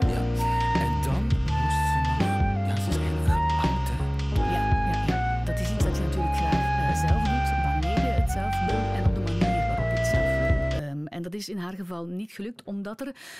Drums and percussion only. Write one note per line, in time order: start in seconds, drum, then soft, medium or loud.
0.02 kick loud
0.02 ride medium
0.60 ride medium
0.75 snare loud
0.75 hi-hat pedal medium
0.75 ride medium
1.12 snare soft
1.30 kick medium
1.30 ride medium
1.48 ride medium
2.05 ride medium
2.20 snare medium
2.20 hi-hat pedal soft
2.20 ride medium
2.40 kick medium
2.77 ride soft
2.92 ride medium
3.28 kick medium
3.49 ride medium
3.64 snare loud
3.64 hi-hat pedal medium
3.64 ride medium
4.19 ride medium
4.36 kick medium
4.36 ride medium
4.72 kick loud
4.94 ride medium
5.08 snare medium
5.08 hi-hat pedal soft
5.08 ride medium
5.65 ride soft
5.80 kick loud
5.80 ride medium
6.38 ride medium
6.52 snare loud
6.52 hi-hat pedal medium
6.52 ride medium
6.89 snare soft
7.08 kick medium
7.08 ride medium
7.25 ride medium
7.83 ride medium
7.97 snare medium
7.97 hi-hat pedal soft
7.97 ride medium
8.18 kick medium
8.53 ride medium
8.69 ride medium
9.06 kick medium
9.27 ride medium
9.41 snare loud
9.41 hi-hat pedal medium
9.41 ride medium
9.97 ride medium
10.14 kick medium
10.14 ride medium
10.50 kick medium
10.71 ride medium